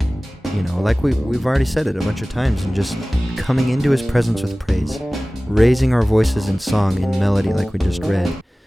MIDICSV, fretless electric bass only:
0, 0, Header, 1, 3, 480
1, 0, Start_track
1, 0, Time_signature, 7, 3, 24, 8
1, 0, Tempo, 446097
1, 9052, End_track
2, 0, Start_track
2, 0, Title_t, "Fretless electric bass"
2, 0, Program_c, 0, 35
2, 5, Note_on_c, 0, 31, 86
2, 202, Note_off_c, 0, 31, 0
2, 478, Note_on_c, 0, 31, 75
2, 678, Note_off_c, 0, 31, 0
2, 836, Note_on_c, 0, 43, 71
2, 937, Note_off_c, 0, 43, 0
2, 1072, Note_on_c, 0, 31, 70
2, 1197, Note_on_c, 0, 38, 75
2, 1213, Note_off_c, 0, 31, 0
2, 1398, Note_off_c, 0, 38, 0
2, 1434, Note_on_c, 0, 29, 76
2, 1536, Note_off_c, 0, 29, 0
2, 1674, Note_on_c, 0, 28, 91
2, 1876, Note_off_c, 0, 28, 0
2, 2156, Note_on_c, 0, 28, 82
2, 2357, Note_off_c, 0, 28, 0
2, 2512, Note_on_c, 0, 28, 66
2, 2615, Note_off_c, 0, 28, 0
2, 2637, Note_on_c, 0, 29, 81
2, 2738, Note_off_c, 0, 29, 0
2, 2748, Note_on_c, 0, 29, 70
2, 2864, Note_off_c, 0, 29, 0
2, 2864, Note_on_c, 0, 36, 78
2, 3070, Note_off_c, 0, 36, 0
2, 3113, Note_on_c, 0, 33, 71
2, 3215, Note_off_c, 0, 33, 0
2, 3363, Note_on_c, 0, 34, 95
2, 3662, Note_off_c, 0, 34, 0
2, 3835, Note_on_c, 0, 33, 80
2, 3937, Note_off_c, 0, 33, 0
2, 4084, Note_on_c, 0, 34, 81
2, 4182, Note_off_c, 0, 34, 0
2, 4203, Note_on_c, 0, 46, 74
2, 4402, Note_off_c, 0, 46, 0
2, 4440, Note_on_c, 0, 34, 75
2, 4639, Note_off_c, 0, 34, 0
2, 4675, Note_on_c, 0, 43, 80
2, 4877, Note_off_c, 0, 43, 0
2, 5040, Note_on_c, 0, 38, 90
2, 5264, Note_on_c, 0, 50, 85
2, 5280, Note_off_c, 0, 38, 0
2, 5371, Note_off_c, 0, 50, 0
2, 5381, Note_on_c, 0, 50, 70
2, 5489, Note_off_c, 0, 50, 0
2, 5504, Note_on_c, 0, 36, 99
2, 5610, Note_off_c, 0, 36, 0
2, 5746, Note_on_c, 0, 36, 68
2, 5951, Note_off_c, 0, 36, 0
2, 5991, Note_on_c, 0, 48, 75
2, 6195, Note_off_c, 0, 48, 0
2, 6706, Note_on_c, 0, 36, 108
2, 7011, Note_off_c, 0, 36, 0
2, 7201, Note_on_c, 0, 34, 81
2, 7300, Note_off_c, 0, 34, 0
2, 7431, Note_on_c, 0, 36, 88
2, 7534, Note_off_c, 0, 36, 0
2, 7561, Note_on_c, 0, 48, 81
2, 7760, Note_off_c, 0, 48, 0
2, 7789, Note_on_c, 0, 36, 74
2, 7992, Note_off_c, 0, 36, 0
2, 8035, Note_on_c, 0, 45, 92
2, 8235, Note_off_c, 0, 45, 0
2, 8395, Note_on_c, 0, 41, 94
2, 8635, Note_on_c, 0, 53, 90
2, 8652, Note_off_c, 0, 41, 0
2, 8735, Note_off_c, 0, 53, 0
2, 8762, Note_on_c, 0, 53, 77
2, 8859, Note_off_c, 0, 53, 0
2, 8883, Note_on_c, 0, 40, 98
2, 8979, Note_off_c, 0, 40, 0
2, 9052, End_track
3, 0, Start_track
3, 0, Title_t, "Muted fretless electric bass strokes"
3, 358, Note_on_c, 9, 29, 32
3, 466, Note_off_c, 9, 29, 0
3, 2041, Note_on_c, 9, 29, 35
3, 2148, Note_off_c, 9, 29, 0
3, 3718, Note_on_c, 9, 29, 33
3, 3826, Note_off_c, 9, 29, 0
3, 3969, Note_on_c, 9, 29, 36
3, 4077, Note_off_c, 9, 29, 0
3, 4918, Note_on_c, 9, 29, 35
3, 5026, Note_off_c, 9, 29, 0
3, 5621, Note_on_c, 9, 29, 33
3, 5728, Note_off_c, 9, 29, 0
3, 7318, Note_on_c, 9, 29, 34
3, 7426, Note_off_c, 9, 29, 0
3, 8273, Note_on_c, 9, 29, 37
3, 8381, Note_off_c, 9, 29, 0
3, 8997, Note_on_c, 9, 29, 34
3, 9052, Note_off_c, 9, 29, 0
3, 9052, End_track
0, 0, End_of_file